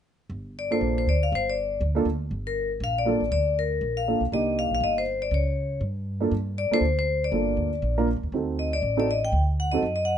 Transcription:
0.30 G1
0.59 D5
0.71 A#3 D4 F4 A4 C5
0.81 A#1
0.98 C5
1.07 D2 D5
1.23 F5
1.32 G1 C5
1.50 D5
1.81 D2
1.95 A#3 D4 F4 A4
2.05 D2
2.31 G1
2.47 A#4
2.80 A#1 F5
2.98 D5
3.05 A#3 D4 F4 A4
3.21 A1
3.31 D2 D5
3.59 A#4
3.81 A#1
3.97 F5
4.08 A#3 D4 F4 A4
4.20 B1
4.32 C2 A#3 D4 D#4 G4 D#5
4.59 F5
4.71 A#1 F5
4.80 G1 D#5
4.98 C5
5.22 D5
5.31 C#2 C#5
5.81 G2
6.20 A#3 D4 F4 A4
6.31 G2
6.58 D5
6.71 A#3 D4 F4 A4 C5, muted upright bass stroke
6.81 D2
6.99 C5
7.24 D5
7.32 G1 A#3 D4 F4 A4
7.57 D2
7.82 A#1
7.98 A#3 D4 F4 A#4
8.16 D2
8.23 D#2
8.32 D2 C4 D#4 F#4 A4
8.59 D#5
8.73 D5
8.82 A1
8.97 C4 D#4 F#4 A4 D5
9.11 D#5
9.25 G5
9.32 D2
9.60 F#5
9.72 C4 D#4 F#4 A4 D#5
9.82 F#2
9.96 D#5
10.05 F#5

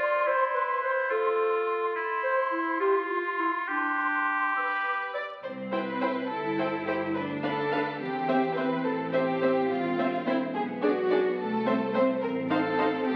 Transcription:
Already playing: F4 C6
0.00 D5
0.26 E4 C5
0.54 B4
0.83 C5
1.10 F4 A4
1.95 E4 C6
2.23 C5
2.51 E4
2.80 F4 G4
3.09 F4
3.38 E4
3.68 D4 G4
4.55 B4 E6
4.85 D6
5.14 D5 E6
5.43 C2 C4 C5
5.73 E4 B4 C5 G5
6.01 E4 C5 G5
6.30 G1 E4 A4
6.58 E4 C5 G5
6.87 E4 G4 C5 G5
7.15 D2 D4 B4
7.43 D4 A4 B4 F5
7.72 D4 B4 F5
8.01 E2 C4 G4
8.28 C4 C5 E5
8.56 C4 B4 C5 E5
8.86 A1 A4
9.14 C4 G4 C5 E5
9.42 C4 C5 E5
9.71 E1 C4 F4
9.99 C4 C5 E5
10.26 C4 E4 C5 E5
10.55 B1 B3 G#4
10.82 D4 F#4 G#4 D5
11.11 D4 G#4 D5
11.39 C2 A3 A4
11.66 C4 C5 E5
11.94 C4 C5 E5
12.21 A1 C4 A#4
12.50 D#4 A4 C5 F5
12.78 D#4 C5 F5
13.07 A1 G4

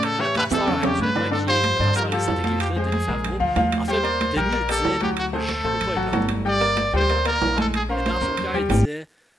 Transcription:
Already playing: A2 C#3 C#4 C#5
0.03 A4, high conga, high timbale
0.19 E3 E4 G4 C#5, high conga
0.35 B4, high conga, high timbale
0.51 E2 E3 E4 G4 A4, high conga, high timbale
0.66 C#3 C#4 C#5, high conga, low conga, high timbale
0.82 C#3 C#4 G4 C#5, high conga, low conga, high timbale
0.98 G2 B4, high conga
1.15 D3 D4 D5, low timbale
1.31 D3 D4 A4 D5, high conga
1.47 F3 F4 G4 C5, high conga, high timbale
1.64 high conga, high timbale, low timbale
1.79 G2 D3 D4 D5, high conga
1.96 F3 F4 G4 A#4, high conga, high timbale
2.11 F3 F4 G4 A4, high conga, high timbale
2.27 F2, high conga, low timbale
2.44 F3 F4 F5, high conga, high timbale
2.60 G4, high timbale
2.76 G#3 G#4 C5, high conga
2.92 high conga, high timbale, low timbale
3.07 A#1 G#3 G#4 A#4, high conga
3.24 high conga, low conga, high timbale
3.40 D2 F3 F4 F5, high conga, low conga
3.56 D#2 F3 F4 F5, high conga, high timbale, low timbale
3.72 high conga, high timbale
3.88 G3 G4 C5 G5, high conga
4.03 A#3 A#4 D5, high conga, high timbale
4.21 high conga, high timbale, low timbale
4.36 A#1 G3 G4 A#4 G5, high conga
4.53 A#3 A#4 D5, high conga, high timbale
4.69 A#3 G4 A4 D5, high conga, high timbale
4.85 D2, high conga, low timbale
5.01 F#3 F#4 G4 F#5, high conga, high timbale
5.17 F#4, high conga, high timbale
5.33 A3 A4 C5, high conga
5.49 high conga, high timbale, low timbale
5.64 A1 A3 A4 C5, high conga
5.81 high conga, low conga, high timbale
5.96 A1 F#3 F#4 F#5, high conga
6.12 G1 F#3 F#4 F#5, high conga, high timbale, low timbale
6.29 high conga, high timbale
6.45 G3 G4 D5 G5, high conga
6.61 A#3 A#4 D5, high conga, high timbale
6.77 high conga, high timbale, low timbale
6.93 D2 G3 G4 C5 G5, high conga
7.10 A#3 A#4 D5, high conga, high timbale
7.25 A#3 A#4 D5, high conga, high timbale
7.41 A#1, high conga, low timbale
7.57 G#3 G#4 A4 G#5, high conga, high timbale
7.74 G#4, high conga, high timbale
7.89 C#4 A#4 C5 F5, high conga
8.06 high conga, high timbale, low timbale
8.21 D#2 A#3 C#4 A#4, high conga
8.37 high conga, low conga, high timbale
8.54 G3 G4 G5, high conga, low conga
8.69 G#1 G3 G4 G5, high conga, high timbale, low timbale

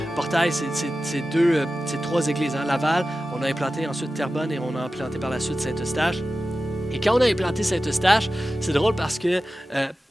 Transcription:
0.05 D3 F3 A3 F4 D5 A5 D6
4.84 D1 D2 A2 F#3 A3 D4 F#4

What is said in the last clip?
Portail, c'est deux, euh, trois églises. Hein. Laval, on a implanté ensuite Terrebonne et on a implanté par la suite Saint-Eustache. Et quand on a implanté Saint-Eustache, c'est drôle parce que euh,